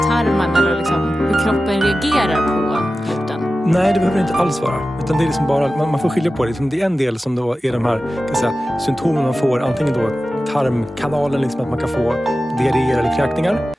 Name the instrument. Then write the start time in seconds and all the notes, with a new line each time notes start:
grand piano
Already playing: D#2 C6
0.25 G3 C4 G4
0.55 G3 C4 G4 F6
0.86 D#2 D#6
1.19 G3 C4 G4
1.33 F6
1.51 G3 C4 G4
1.81 D2 F#6
2.12 D3 A3 F#4 D6
2.35 D#6
2.45 D3 A3 F#4
2.75 A2 D6
3.07 D3 A3 F#4
3.40 D3 A3 F#4
3.72 G1
3.85 F5
4.03 D3 A#3 G4
4.17 G5
4.34 D3 A#3 G4 D6
4.66 C2 C6
4.99 D#3 A3 A4
5.13 A5
5.32 D#3 A3 A4 G5
5.65 D3 A3 A4 G5
5.99 A2 F#5
6.34 D2
7.70 G1
7.84 A#4
8.02 D3 A#3 G4
8.17 C5
8.34 D3 A#3 G4 A5
8.67 G1 G5
9.01 D3 A#3 G4
9.16 F5
9.33 D3 A#3 G4 D#5
9.66 F#1 D5
9.81 A#4
9.98 D3 A3 A4 C5
10.24 A#4
10.31 D3 A3 A4
10.66 G1
10.98 D3 A#3 G4
11.31 D3 A#3 G4
11.63 D#2
11.78 A#4
11.94 D#3 A#3 G4 D5
12.10 C5
12.26 D#3 A#3 G4 A5
12.57 D#2 G5
12.72 A5
12.89 D#3 A#3 G4 G5
13.04 F5
13.20 D#3 A#3 G4 D#5
13.52 D2 D5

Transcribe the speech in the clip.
tarmen eller liksom hur kroppen reagerar på gluten? Nej, det behöver det inte alls vara. Utan det är liksom bara, man, man får skilja på det. Liksom, Det är en del som då är de här kan säga, symptomen man får. Antingen då tarmkanalen, liksom att man kan få diarréer eller kräkningar.